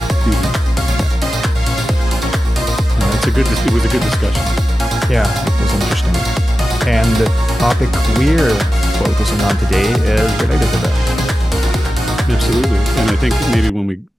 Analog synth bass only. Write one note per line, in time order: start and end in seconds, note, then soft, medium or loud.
0.21 0.28 A#1 medium
0.32 0.39 A#1 loud
0.43 0.50 A#1 medium
0.66 0.73 A#1 medium
0.77 0.84 C2 loud
0.88 0.95 A#1 medium
1.10 1.17 A#1 medium
1.22 1.29 A#1 loud
1.33 1.40 A#1 medium
1.55 1.62 A#1 medium
1.67 1.73 A#1 loud
1.78 1.85 A#1 medium
2.00 2.07 A#1 medium
2.11 2.18 A#1 loud
2.23 2.29 A#1 medium
2.45 2.52 A#1 medium
2.56 2.63 C2 loud
2.67 2.74 A#1 medium
2.90 2.96 A#1 medium
3.01 3.08 A#1 loud
3.12 3.19 A#1 medium
3.34 3.41 A#1 medium
3.45 3.52 A#1 loud
3.57 3.63 A#1 medium
3.79 3.86 A#1 medium
3.90 3.97 A#1 loud
4.01 4.08 A#1 medium
4.24 4.31 A#1 medium
4.35 4.42 C2 loud
4.46 4.53 A#1 medium
4.69 4.75 A#1 medium
4.80 4.87 A#2 loud
4.91 4.98 A#1 medium
5.14 5.20 A#1 medium
5.25 5.31 A#1 loud
5.36 5.43 A#1 medium
5.58 5.65 A#1 medium
5.70 5.76 A#1 loud
5.81 5.88 A#1 medium
6.03 6.10 A#1 medium
6.14 6.21 C2 loud
6.26 6.32 A#1 loud
6.48 6.55 A#1 medium
6.59 6.66 A#1 loud
6.70 6.77 A#1 medium
6.93 6.99 A#1 medium
7.04 7.11 A#1 loud
7.15 7.22 A#1 medium
7.38 7.44 A#1 medium
7.49 7.55 A#1 loud
7.60 7.67 A#1 medium
7.82 7.89 A#1 medium
7.93 8.00 C2 loud
8.05 8.11 A#1 medium
8.27 8.34 A#1 medium
8.38 8.45 A#1 loud
8.49 8.56 A#1 medium
8.72 8.78 A#1 medium
8.83 8.90 A#1 loud
8.94 9.01 A#1 medium
9.17 9.23 A#1 medium
9.28 9.35 A#1 loud
9.39 9.46 A#1 medium
9.61 9.68 A#1 medium
9.72 9.79 C2 loud
9.84 9.90 A#1 medium
10.06 10.13 A#1 medium
10.17 10.24 A#1 loud
10.28 10.35 A#1 medium
10.51 10.58 A#1 medium
10.62 10.69 A#1 loud
10.73 10.80 A#1 medium
10.96 11.02 A#1 medium
11.07 11.14 A#1 loud
11.18 11.25 A#1 medium
11.40 11.47 A#1 medium
11.52 11.58 C2 loud
11.63 11.70 A#1 medium
11.85 11.92 A#1 medium
11.96 12.03 A#1 loud
12.08 12.14 A#1 medium
12.30 12.37 A#1 medium
12.41 12.48 A#1 loud
12.53 12.59 C2 medium
12.75 12.82 A#1 medium
12.86 12.93 A#1 loud
12.97 13.04 A#1 medium
13.20 13.26 A#1 medium
13.31 13.38 C2 loud
13.42 13.49 A#1 medium
13.64 13.70 A#1 medium